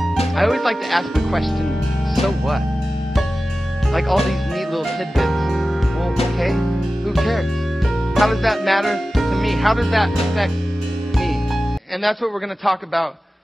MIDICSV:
0, 0, Header, 1, 5, 480
1, 0, Start_track
1, 0, Tempo, 665188
1, 842, Time_signature, 12, 3, 24, 8
1, 8497, End_track
2, 0, Start_track
2, 0, Title_t, "Upright piano"
2, 0, Program_c, 0, 0
2, 0, Note_on_c, 0, 82, 74
2, 107, Note_off_c, 0, 82, 0
2, 119, Note_on_c, 0, 79, 72
2, 231, Note_off_c, 0, 79, 0
2, 241, Note_on_c, 0, 74, 66
2, 352, Note_off_c, 0, 74, 0
2, 354, Note_on_c, 0, 62, 55
2, 362, Note_on_c, 0, 70, 71
2, 822, Note_on_c, 0, 55, 43
2, 823, Note_on_c, 0, 51, 46
2, 828, Note_off_c, 0, 70, 0
2, 828, Note_on_c, 0, 57, 55
2, 1292, Note_off_c, 0, 62, 0
2, 1526, Note_off_c, 0, 51, 0
2, 1526, Note_off_c, 0, 55, 0
2, 1528, Note_off_c, 0, 57, 0
2, 2287, Note_on_c, 0, 73, 75
2, 2753, Note_off_c, 0, 73, 0
2, 2779, Note_on_c, 0, 68, 69
2, 3006, Note_off_c, 0, 68, 0
2, 3015, Note_on_c, 0, 73, 80
2, 3244, Note_off_c, 0, 73, 0
2, 3256, Note_on_c, 0, 75, 66
2, 3484, Note_off_c, 0, 75, 0
2, 3498, Note_on_c, 0, 77, 72
2, 3715, Note_on_c, 0, 53, 54
2, 3716, Note_on_c, 0, 55, 47
2, 3722, Note_on_c, 0, 61, 56
2, 3725, Note_off_c, 0, 77, 0
2, 3735, Note_on_c, 0, 67, 73
2, 3738, Note_on_c, 0, 70, 93
2, 4662, Note_off_c, 0, 67, 0
2, 4664, Note_off_c, 0, 70, 0
2, 4667, Note_off_c, 0, 53, 0
2, 4668, Note_off_c, 0, 55, 0
2, 4670, Note_off_c, 0, 61, 0
2, 4678, Note_on_c, 0, 53, 43
2, 4678, Note_on_c, 0, 55, 35
2, 4681, Note_on_c, 0, 61, 47
2, 4898, Note_off_c, 0, 53, 0
2, 4898, Note_off_c, 0, 55, 0
2, 4900, Note_off_c, 0, 61, 0
2, 5176, Note_on_c, 0, 73, 76
2, 5637, Note_off_c, 0, 73, 0
2, 5660, Note_on_c, 0, 70, 69
2, 5886, Note_off_c, 0, 70, 0
2, 5891, Note_on_c, 0, 73, 80
2, 6121, Note_off_c, 0, 73, 0
2, 6139, Note_on_c, 0, 75, 69
2, 6365, Note_off_c, 0, 75, 0
2, 6379, Note_on_c, 0, 77, 80
2, 6597, Note_on_c, 0, 50, 52
2, 6601, Note_on_c, 0, 56, 42
2, 6604, Note_off_c, 0, 77, 0
2, 6607, Note_on_c, 0, 60, 54
2, 6616, Note_on_c, 0, 70, 90
2, 6919, Note_off_c, 0, 50, 0
2, 6921, Note_off_c, 0, 56, 0
2, 6925, Note_off_c, 0, 60, 0
2, 7318, Note_on_c, 0, 50, 44
2, 7323, Note_on_c, 0, 56, 40
2, 7324, Note_on_c, 0, 60, 49
2, 7536, Note_off_c, 0, 50, 0
2, 7539, Note_off_c, 0, 56, 0
2, 7539, Note_off_c, 0, 60, 0
2, 7540, Note_off_c, 0, 70, 0
2, 8056, Note_on_c, 0, 80, 75
2, 8282, Note_off_c, 0, 80, 0
2, 8302, Note_on_c, 0, 80, 73
2, 8497, Note_off_c, 0, 80, 0
2, 8497, End_track
3, 0, Start_track
3, 0, Title_t, "Tonewheel organ"
3, 0, Program_c, 1, 16
3, 0, Note_on_c, 1, 60, 59
3, 0, Note_on_c, 1, 62, 61
3, 0, Note_on_c, 1, 68, 61
3, 811, Note_off_c, 1, 68, 0
3, 814, Note_off_c, 1, 60, 0
3, 814, Note_off_c, 1, 62, 0
3, 831, Note_on_c, 1, 51, 60
3, 831, Note_on_c, 1, 57, 61
3, 839, Note_on_c, 1, 79, 60
3, 3693, Note_off_c, 1, 51, 0
3, 3693, Note_off_c, 1, 57, 0
3, 3697, Note_off_c, 1, 79, 0
3, 3717, Note_on_c, 1, 50, 55
3, 3723, Note_on_c, 1, 67, 58
3, 3724, Note_on_c, 1, 78, 54
3, 3950, Note_off_c, 1, 67, 0
3, 3953, Note_on_c, 1, 65, 70
3, 3958, Note_on_c, 1, 67, 69
3, 3959, Note_on_c, 1, 61, 64
3, 3962, Note_off_c, 1, 50, 0
3, 3965, Note_off_c, 1, 78, 0
3, 6571, Note_off_c, 1, 65, 0
3, 6574, Note_off_c, 1, 61, 0
3, 6574, Note_off_c, 1, 67, 0
3, 6599, Note_on_c, 1, 60, 69
3, 6602, Note_on_c, 1, 68, 71
3, 6603, Note_on_c, 1, 62, 74
3, 8497, Note_off_c, 1, 60, 0
3, 8497, Note_off_c, 1, 62, 0
3, 8497, Note_off_c, 1, 68, 0
3, 8497, End_track
4, 0, Start_track
4, 0, Title_t, "Fingered electric bass"
4, 0, Program_c, 2, 33
4, 0, Note_on_c, 2, 41, 95
4, 100, Note_off_c, 2, 41, 0
4, 121, Note_on_c, 2, 41, 82
4, 342, Note_off_c, 2, 41, 0
4, 837, Note_on_c, 2, 29, 99
4, 1292, Note_off_c, 2, 29, 0
4, 1313, Note_on_c, 2, 36, 87
4, 1539, Note_off_c, 2, 36, 0
4, 1560, Note_on_c, 2, 36, 104
4, 2255, Note_off_c, 2, 36, 0
4, 2278, Note_on_c, 2, 29, 97
4, 2734, Note_off_c, 2, 29, 0
4, 2762, Note_on_c, 2, 36, 99
4, 2985, Note_off_c, 2, 36, 0
4, 3004, Note_on_c, 2, 36, 100
4, 3226, Note_off_c, 2, 36, 0
4, 3723, Note_on_c, 2, 39, 105
4, 4176, Note_off_c, 2, 39, 0
4, 4204, Note_on_c, 2, 34, 101
4, 4426, Note_off_c, 2, 34, 0
4, 4446, Note_on_c, 2, 34, 99
4, 5137, Note_off_c, 2, 34, 0
4, 5162, Note_on_c, 2, 39, 101
4, 5615, Note_off_c, 2, 39, 0
4, 5643, Note_on_c, 2, 34, 104
4, 5865, Note_off_c, 2, 34, 0
4, 5879, Note_on_c, 2, 34, 97
4, 6103, Note_off_c, 2, 34, 0
4, 6605, Note_on_c, 2, 34, 97
4, 7055, Note_off_c, 2, 34, 0
4, 7079, Note_on_c, 2, 41, 100
4, 7302, Note_off_c, 2, 41, 0
4, 7320, Note_on_c, 2, 41, 105
4, 8012, Note_off_c, 2, 41, 0
4, 8042, Note_on_c, 2, 34, 98
4, 8493, Note_off_c, 2, 34, 0
4, 8497, End_track
5, 0, Start_track
5, 0, Title_t, "Drums"
5, 116, Note_on_c, 9, 51, 69
5, 135, Note_on_c, 9, 38, 116
5, 188, Note_off_c, 9, 51, 0
5, 207, Note_off_c, 9, 38, 0
5, 358, Note_on_c, 9, 51, 57
5, 430, Note_off_c, 9, 51, 0
5, 594, Note_on_c, 9, 51, 65
5, 666, Note_off_c, 9, 51, 0
5, 829, Note_on_c, 9, 51, 77
5, 834, Note_on_c, 9, 36, 99
5, 901, Note_off_c, 9, 51, 0
5, 906, Note_off_c, 9, 36, 0
5, 1067, Note_on_c, 9, 51, 54
5, 1139, Note_off_c, 9, 51, 0
5, 1311, Note_on_c, 9, 51, 66
5, 1383, Note_off_c, 9, 51, 0
5, 1550, Note_on_c, 9, 51, 81
5, 1570, Note_on_c, 9, 38, 109
5, 1623, Note_off_c, 9, 51, 0
5, 1642, Note_off_c, 9, 38, 0
5, 1788, Note_on_c, 9, 51, 59
5, 1860, Note_off_c, 9, 51, 0
5, 2031, Note_on_c, 9, 51, 58
5, 2103, Note_off_c, 9, 51, 0
5, 2273, Note_on_c, 9, 51, 78
5, 2278, Note_on_c, 9, 36, 112
5, 2345, Note_off_c, 9, 51, 0
5, 2350, Note_off_c, 9, 36, 0
5, 2522, Note_on_c, 9, 51, 58
5, 2594, Note_off_c, 9, 51, 0
5, 2762, Note_on_c, 9, 36, 82
5, 2764, Note_on_c, 9, 51, 64
5, 2834, Note_off_c, 9, 36, 0
5, 2836, Note_off_c, 9, 51, 0
5, 3001, Note_on_c, 9, 51, 83
5, 3020, Note_on_c, 9, 38, 113
5, 3073, Note_off_c, 9, 51, 0
5, 3093, Note_off_c, 9, 38, 0
5, 3242, Note_on_c, 9, 51, 65
5, 3315, Note_off_c, 9, 51, 0
5, 3485, Note_on_c, 9, 51, 65
5, 3505, Note_on_c, 9, 38, 34
5, 3557, Note_off_c, 9, 51, 0
5, 3577, Note_off_c, 9, 38, 0
5, 3718, Note_on_c, 9, 51, 79
5, 3722, Note_on_c, 9, 36, 102
5, 3790, Note_off_c, 9, 51, 0
5, 3794, Note_off_c, 9, 36, 0
5, 3962, Note_on_c, 9, 51, 63
5, 4034, Note_off_c, 9, 51, 0
5, 4203, Note_on_c, 9, 36, 87
5, 4207, Note_on_c, 9, 51, 58
5, 4275, Note_off_c, 9, 36, 0
5, 4280, Note_off_c, 9, 51, 0
5, 4444, Note_on_c, 9, 51, 84
5, 4464, Note_on_c, 9, 38, 103
5, 4517, Note_off_c, 9, 51, 0
5, 4536, Note_off_c, 9, 38, 0
5, 4680, Note_on_c, 9, 51, 59
5, 4753, Note_off_c, 9, 51, 0
5, 4921, Note_on_c, 9, 51, 56
5, 4993, Note_off_c, 9, 51, 0
5, 5162, Note_on_c, 9, 51, 83
5, 5163, Note_on_c, 9, 36, 107
5, 5234, Note_off_c, 9, 51, 0
5, 5235, Note_off_c, 9, 36, 0
5, 5404, Note_on_c, 9, 51, 55
5, 5476, Note_off_c, 9, 51, 0
5, 5643, Note_on_c, 9, 36, 81
5, 5647, Note_on_c, 9, 51, 58
5, 5715, Note_off_c, 9, 36, 0
5, 5719, Note_off_c, 9, 51, 0
5, 5883, Note_on_c, 9, 51, 86
5, 5902, Note_on_c, 9, 38, 103
5, 5955, Note_off_c, 9, 51, 0
5, 5974, Note_off_c, 9, 38, 0
5, 6127, Note_on_c, 9, 51, 71
5, 6199, Note_off_c, 9, 51, 0
5, 6367, Note_on_c, 9, 51, 67
5, 6387, Note_on_c, 9, 38, 32
5, 6439, Note_off_c, 9, 51, 0
5, 6459, Note_off_c, 9, 38, 0
5, 6602, Note_on_c, 9, 36, 108
5, 6602, Note_on_c, 9, 51, 79
5, 6674, Note_off_c, 9, 36, 0
5, 6674, Note_off_c, 9, 51, 0
5, 6839, Note_on_c, 9, 51, 72
5, 6911, Note_off_c, 9, 51, 0
5, 7083, Note_on_c, 9, 51, 69
5, 7155, Note_off_c, 9, 51, 0
5, 7326, Note_on_c, 9, 51, 91
5, 7346, Note_on_c, 9, 38, 103
5, 7398, Note_off_c, 9, 51, 0
5, 7418, Note_off_c, 9, 38, 0
5, 7564, Note_on_c, 9, 51, 61
5, 7636, Note_off_c, 9, 51, 0
5, 7801, Note_on_c, 9, 51, 64
5, 7874, Note_off_c, 9, 51, 0
5, 8040, Note_on_c, 9, 36, 119
5, 8041, Note_on_c, 9, 51, 82
5, 8112, Note_off_c, 9, 36, 0
5, 8113, Note_off_c, 9, 51, 0
5, 8282, Note_on_c, 9, 51, 60
5, 8354, Note_off_c, 9, 51, 0
5, 8497, End_track
0, 0, End_of_file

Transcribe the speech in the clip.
I always like to ask the question, so what? Like all these neat little tidbits. Well, okay, who cares? How does that matter to me? How does that affect me? And that's what we're going to talk about